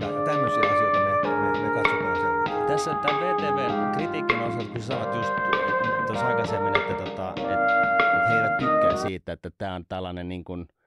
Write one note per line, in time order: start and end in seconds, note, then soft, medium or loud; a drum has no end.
0.00 0.29 D2 medium
0.00 0.82 D3 medium
0.00 0.82 D4 medium
0.00 0.83 G#4 medium
0.00 0.83 C5 medium
0.00 1.27 D5 loud
0.00 0.84 F5 medium
0.00 kick loud
0.00 closed hi-hat medium
0.32 closed hi-hat medium
0.47 muted fingered electric bass stroke soft
0.47 kick medium
0.63 cross-stick medium
0.63 closed hi-hat medium
0.93 1.17 A#1 medium
0.93 closed hi-hat medium
1.22 1.47 C2 medium
1.22 2.36 D3 medium
1.22 2.36 D4 medium
1.22 2.36 G#4 medium
1.22 2.49 A#4 medium
1.22 2.37 C5 medium
1.22 2.37 G#5 medium
1.22 kick medium
1.22 closed hi-hat medium
1.54 1.66 D2 medium
1.54 kick medium
1.54 closed hi-hat medium
1.84 cross-stick loud
1.84 closed hi-hat medium
2.01 kick medium
2.15 closed hi-hat medium
2.44 2.82 F2 medium
2.44 3.58 F3 medium
2.44 3.58 D#4 medium
2.44 3.59 G#4 medium
2.44 3.72 G#4 medium
2.44 3.59 F5 medium
2.44 3.59 G5 medium
2.44 kick loud
2.44 closed hi-hat medium
2.77 closed hi-hat medium
2.92 muted fingered electric bass stroke soft
2.92 kick medium
3.08 cross-stick medium
3.08 closed hi-hat medium
3.38 3.62 G2 medium
3.38 closed hi-hat medium
3.67 3.99 G#2 medium
3.67 4.80 F3 medium
3.67 4.81 G#3 medium
3.67 4.81 D#4 medium
3.67 4.81 G4 medium
3.67 4.02 G4 medium
3.67 4.82 F5 medium
3.67 kick medium
3.67 closed hi-hat medium
3.99 4.11 G2 medium
3.99 4.61 F4 medium
3.99 kick medium
3.99 closed hi-hat medium
4.29 muted fingered electric bass stroke soft
4.29 cross-stick medium
4.29 closed hi-hat medium
4.46 4.58 F2 medium
4.46 kick medium
4.60 closed hi-hat medium
4.76 4.88 F1 medium
4.76 kick medium
4.90 5.27 G1 medium
4.90 6.03 G3 medium
4.90 6.04 G4 medium
4.90 6.04 A#4 medium
4.90 6.10 C5 loud
4.90 6.04 D5 medium
4.90 6.05 F5 medium
4.90 kick medium
4.90 closed hi-hat medium
4.90 muted conga soft
4.90 low conga medium
5.22 closed hi-hat medium
5.22 muted conga soft
5.38 muted fingered electric bass stroke soft
5.38 kick medium
5.53 cross-stick medium
5.53 closed hi-hat medium
5.68 closed hi-hat soft
5.68 high conga medium
5.83 6.07 G#1 medium
5.83 closed hi-hat medium
5.83 muted conga soft
5.99 low conga medium
6.12 6.37 A#1 medium
6.12 7.26 G3 medium
6.12 7.26 G4 medium
6.12 7.27 A#4 medium
6.12 7.27 D5 medium
6.12 7.27 F5 medium
6.12 kick medium
6.12 closed hi-hat medium
6.12 muted conga soft
6.16 6.44 A#4 medium
6.44 6.57 A#1 medium
6.44 7.03 A#4 medium
6.44 kick medium
6.44 closed hi-hat medium
6.44 muted conga soft
6.44 high conga medium
6.75 cross-stick loud
6.75 closed hi-hat medium
6.75 muted conga soft
6.91 kick medium
7.06 closed hi-hat medium
7.06 muted conga soft
7.06 high conga medium
7.35 7.72 C2 medium
7.35 8.49 C3 medium
7.35 8.49 C4 medium
7.35 8.49 D#4 medium
7.35 8.49 A#4 medium
7.35 7.44 C#5 medium
7.35 8.57 F5 loud
7.35 kick loud
7.35 closed hi-hat medium
7.35 muted conga soft
7.35 low conga medium
7.45 8.53 D5 medium
7.68 closed hi-hat medium
7.83 muted fingered electric bass stroke soft
7.83 kick medium
7.83 closed hi-hat soft
7.98 cross-stick medium
7.98 closed hi-hat medium
7.98 muted conga soft
8.13 high conga medium
8.28 8.53 D#2 medium
8.28 closed hi-hat medium
8.28 muted conga soft
8.44 low conga medium
8.58 8.83 D2 medium
8.58 9.08 C3 medium
8.58 9.08 C4 medium
8.58 9.08 D#4 medium
8.58 9.08 A#4 medium
8.58 8.89 D#5 medium
8.58 9.08 D#5 medium
8.58 kick medium
8.58 closed hi-hat medium
8.89 9.02 C2 medium
8.89 9.08 G4 medium
8.89 kick medium
8.89 closed hi-hat medium
8.89 muted conga soft
8.89 high conga medium